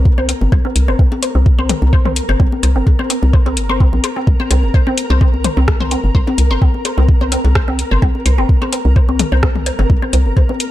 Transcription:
Already playing: C2 A#4
0.05 kick
0.18 C5, high conga
0.29 C4, closed hi-hat
0.41 G1, high conga
0.52 C2 C5, kick, cowbell
0.65 C4, high conga
0.76 C2, closed hi-hat
0.88 G1 C5, high conga
0.99 C4, kick
1.12 cowbell, high conga
1.23 C5, closed hi-hat
1.35 C2 C4, high conga
1.46 kick
1.59 C5, high conga
1.69 C4, closed hi-hat, mid tom, cowbell
1.82 C2, high conga
1.93 C5, kick
2.05 C4, mid tom, high conga
2.16 closed hi-hat
2.29 G1 C5, cowbell, high conga
2.40 C2 C4, kick
2.52 high conga
2.63 C2 C5, closed hi-hat
2.76 G1 C4, high conga
2.87 kick, cowbell
2.99 C5, high conga
3.10 C4, closed hi-hat
3.23 C2, high conga
3.33 C5, kick
3.46 C4, cowbell, high conga
3.57 G1, closed hi-hat
3.69 C5, high conga
3.80 C4, kick
3.93 A#1, high conga
4.04 C5, closed hi-hat, cowbell
4.16 C4, high conga
4.27 C2, kick
4.40 C5, high conga
4.51 C2 C4, closed hi-hat, cowbell
4.63 G1, high conga
4.74 C5, kick
4.87 C4, high conga
4.98 closed hi-hat
5.10 C2 C5, cowbell, high conga
5.21 C4, kick
5.34 high conga
5.44 C5, closed hi-hat, mid tom
5.57 C2 C4, high conga
5.68 kick, cross-stick, cowbell
5.80 C5, mid tom, high conga
5.91 C4, closed hi-hat
6.04 G1, high conga
6.15 C2 C5, kick
6.27 C4, cowbell, high conga
6.38 C2, closed hi-hat
6.51 G1 C5, high conga
6.62 C4, kick
6.74 high conga
6.85 C5, closed hi-hat, cowbell
6.98 C2 C4, high conga
7.08 kick
7.21 C5, high conga
7.32 C4, closed hi-hat
7.45 C2, cowbell, high conga
7.55 C5, kick, cross-stick
7.68 C4, high conga
7.79 closed hi-hat
7.91 G1 C5, high conga
8.02 C2 C4, kick, cowbell
8.15 high conga
8.26 C2 C5, closed hi-hat
8.38 G1 C4, high conga
8.49 kick
8.62 C5, cowbell, high conga
8.73 C4, closed hi-hat
8.85 C2, high conga
8.96 C5, kick
9.09 C4, high conga
9.19 closed hi-hat, mid tom, cowbell
9.32 C2 C5, high conga
9.43 C4, kick, cross-stick
9.56 mid tom, high conga
9.66 C5, closed hi-hat
9.79 G1 C4, cowbell, high conga
9.90 C2, kick
10.02 C5, high conga
10.13 C2 C4, closed hi-hat
10.26 G1, high conga
10.37 C5, kick, cowbell
10.49 C4, high conga
10.60 closed hi-hat

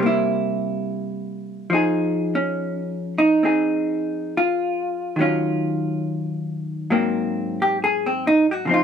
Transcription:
Already playing: C3
0.00 G3 A#3
0.06 E4
1.70 F3 D#4
1.74 G#4
2.35 C#4
3.18 D#4
3.43 C4 D#4 G#4
4.37 F4
5.16 D#3 F#3
5.21 C#4 F4
6.90 G#2 F#3 A#3 C4
7.62 G4
7.84 G#4
8.06 C4
8.27 D#4
8.51 F#4
8.65 C#3 F3 C4
8.71 D#4 F4

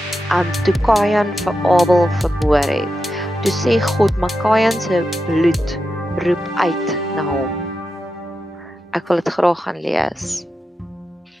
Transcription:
Already playing: G2 D3 D4 G4 D5, downlifter
0.13 closed hi-hat
0.54 closed hi-hat
0.75 kick
0.96 closed hi-hat
1.38 closed hi-hat
1.79 closed hi-hat
2.21 kick, closed hi-hat
2.42 C5, kick
2.63 closed hi-hat
3.04 closed hi-hat
3.46 closed hi-hat
3.88 closed hi-hat
4.08 kick
4.29 closed hi-hat
4.71 closed hi-hat
5.13 closed hi-hat
5.54 kick, closed hi-hat
5.75 G3 D4 G4

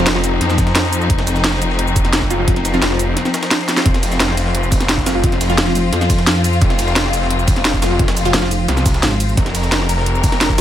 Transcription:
Already playing: F3 C4 D#4
0.06 F1, snare, closed hi-hat
0.15 F3 C4 F4, snare
0.24 closed hi-hat, cabasa
0.41 F2, snare, closed hi-hat
0.50 snare, cabasa
0.58 kick, snare, closed hi-hat, cabasa
0.67 snare, closed hi-hat
0.75 snare, closed hi-hat
0.84 snare
0.93 closed hi-hat, cabasa
1.01 cabasa
1.10 F1, kick, closed hi-hat
1.19 snare, closed hi-hat
1.27 snare, closed hi-hat, cabasa
1.36 snare, cabasa
1.44 snare, closed hi-hat
1.53 snare
1.62 closed hi-hat, cabasa
1.70 snare
1.79 closed hi-hat
1.87 cabasa
1.96 kick, closed hi-hat, cabasa
2.05 snare, closed hi-hat
2.13 snare, closed hi-hat
2.22 kick, snare
2.30 F3 C4 F4, snare, closed hi-hat, cabasa
2.39 F3 C4 F4
2.48 F1, kick, closed hi-hat
2.56 snare, closed hi-hat
2.65 snare, closed hi-hat, cabasa
2.74 F3 C4 F4, snare, cabasa
2.82 F1, snare, closed hi-hat
2.91 F3 C4 F4, snare
2.99 closed hi-hat, cabasa
3.17 snare, closed hi-hat
3.25 snare, cabasa
3.34 snare, closed hi-hat, cabasa
3.43 snare, closed hi-hat
3.51 snare, closed hi-hat
3.60 snare
3.68 snare, closed hi-hat, cabasa
3.77 snare, closed hi-hat, cabasa
3.86 F1 F4, kick, closed hi-hat
3.94 snare, closed hi-hat
4.03 snare, closed hi-hat, ride, cabasa
4.12 snare, cabasa
4.20 snare, closed hi-hat
4.29 snare
4.37 closed hi-hat, ride, cabasa
4.46 snare
4.55 closed hi-hat
4.63 cabasa
4.72 kick, closed hi-hat, ride, cabasa
4.80 snare, closed hi-hat
4.89 snare, closed hi-hat
4.98 kick, snare
5.06 F3 C4 F4, snare, closed hi-hat, ride, cabasa
5.15 F3 C4 F4
5.24 F1, kick, closed hi-hat
5.32 snare, closed hi-hat
5.41 snare, closed hi-hat, ride, cabasa
5.49 F3 C4 F4, snare, cabasa
5.58 F1, snare, closed hi-hat
5.67 F3 C4 F4, snare
5.75 closed hi-hat, ride, cabasa
5.93 F2, snare, closed hi-hat
6.01 snare, cabasa
6.10 kick, snare, closed hi-hat, ride, cabasa
6.18 snare, closed hi-hat
6.27 snare, closed hi-hat
6.36 snare
6.44 closed hi-hat, ride, cabasa
6.53 cabasa
6.62 F1, kick, closed hi-hat
6.70 snare, closed hi-hat
6.79 snare, closed hi-hat, ride, cabasa
6.87 snare, cabasa
6.96 snare, closed hi-hat
7.05 snare
7.13 closed hi-hat, ride, cabasa
7.22 snare
7.30 closed hi-hat
7.39 cabasa
7.48 kick, closed hi-hat, ride, cabasa
7.56 snare, closed hi-hat
7.65 snare, closed hi-hat
7.74 kick, snare
7.82 F3 C4 F4, snare, closed hi-hat, ride, cabasa
7.91 F3 C4 F4
7.99 F1, kick, closed hi-hat
8.08 snare, closed hi-hat
8.17 closed hi-hat, ride, cabasa
8.25 F3 C4 F4, closed hi-hat, cabasa
8.34 F1, snare, closed hi-hat
8.42 F3 C4 F4, snare
8.51 closed hi-hat, ride, cabasa
8.68 C2, snare, closed hi-hat
8.77 snare, cabasa
8.86 kick, snare, closed hi-hat, ride, cabasa
8.94 snare, closed hi-hat
9.03 G#1, snare, closed hi-hat
9.12 snare
9.20 closed hi-hat, ride, cabasa
9.29 cabasa
9.37 F1 A#4, kick, closed hi-hat
9.46 snare, closed hi-hat
9.55 snare, closed hi-hat, ride, cabasa
9.63 snare, cabasa
9.72 snare, closed hi-hat
9.81 snare
9.89 closed hi-hat, ride, cabasa
9.98 snare
10.06 closed hi-hat
10.15 cabasa
10.24 kick, closed hi-hat, ride, cabasa
10.32 snare, closed hi-hat
10.41 snare, closed hi-hat
10.49 kick, snare

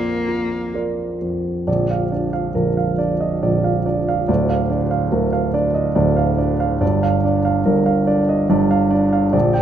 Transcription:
Already playing: A#1 F2 A#3 F4 A#4 D5
0.28 F4
0.74 F4 A#4 D5
1.22 F2
1.67 A#0 A#1 D5
1.90 F5
2.12 D4 D5
2.33 F5
2.55 A#0 A#1 A#4
2.77 F5
2.98 D4 D5
3.21 D#5
3.43 A#0 A#1 D5
3.64 F5
3.86 D4 D5
4.08 F5
4.28 D1 D2 D5
4.49 F5
4.70 D4 D5
4.91 F5
5.12 D1 D2 A#4
5.33 F5
5.54 D4 D5
5.74 D#5
5.95 D1 D2 D5
6.17 F5
6.38 D4 D5
6.60 F5
6.81 G1 G2 D5
7.03 F5
7.24 D4 D5
7.45 F5
7.66 G1 G2 A#4
7.86 F5
8.07 D4 D5
8.29 D#5
8.50 G1 G2 D5
8.71 F5
8.91 D4 D5
9.13 F5
9.33 A#0 A#1 D5
9.53 G5

